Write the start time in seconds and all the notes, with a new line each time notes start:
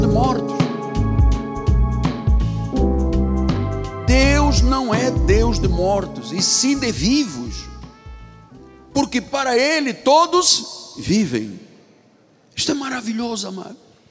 Already playing: A1 C#3 A3 C#4 D4 G4 G#4 G#5 C#6
0.11 shaker
0.24 closed hi-hat
0.48 shaker
0.59 finger snap, snare, closed hi-hat, shaker
0.82 shaker
0.95 G#1, closed hi-hat, shaker
1.19 kick, shaker
1.32 snare, closed hi-hat, shaker
1.56 muted upright bass stroke, shaker
1.67 B1, kick, closed hi-hat, shaker
1.92 shaker
2.04 finger snap, snare, closed hi-hat, shaker
2.27 kick, shaker
2.40 A1, open hi-hat
2.64 shaker
2.73 G3 C4 G4 E5 C6, closed hi-hat, shaker
2.77 C2 B3
2.81 E4
2.99 shaker
3.13 C2, closed hi-hat
3.37 shaker
3.48 G1, finger snap, snare, closed hi-hat, shaker
3.72 shaker
3.84 closed hi-hat, shaker
4.08 kick, shaker
4.21 B1, snare, closed hi-hat, shaker
4.45 shaker
4.56 kick, closed hi-hat, shaker
4.81 shaker
4.92 C3 G3 B3, finger snap, snare, closed hi-hat, shaker
4.97 D4
5.03 E4
5.16 kick, shaker
5.29 E1, kick, open hi-hat
5.53 shaker
5.62 A1 C#3 A3 G#5 C#6, kick, closed hi-hat, shaker
5.68 C#4 G#5
5.89 shaker
6.02 closed hi-hat
6.26 shaker
6.38 A4, finger snap, snare, closed hi-hat, shaker
6.61 shaker
6.73 G#1 G#4, closed hi-hat, shaker
6.97 kick, shaker
7.09 E4, snare, closed hi-hat, shaker
7.33 muted upright bass stroke, shaker
7.45 B1 G#4, kick, closed hi-hat, shaker
7.69 shaker
7.82 A4, finger snap, snare, closed hi-hat, shaker
8.05 kick, shaker
8.19 A1, open hi-hat
8.41 shaker
8.50 C3 F#4
8.54 C2 G3 B3 G4 E5 G5, closed hi-hat, shaker
8.60 E4
8.77 shaker
8.91 C2 B4, closed hi-hat
9.15 shaker
9.26 G1 G4, finger snap, snare, closed hi-hat, shaker
9.49 shaker
9.62 E4, closed hi-hat, shaker
9.87 shaker
9.96 A2 A3 A4 G#5 C#6, closed hi-hat, shaker
10.00 A1 C#4 A4, snare
10.05 G#5
10.23 shaker
10.34 kick, closed hi-hat, shaker
10.59 shaker
10.70 finger snap, snare, closed hi-hat, shaker
10.94 kick, shaker
11.07 E1, kick, closed hi-hat
11.31 shaker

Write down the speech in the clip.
de mortos. Deus não é Deus de mortos, e sim de vivos. Porque para Ele todos vivem. Isto é maravilhoso, amado.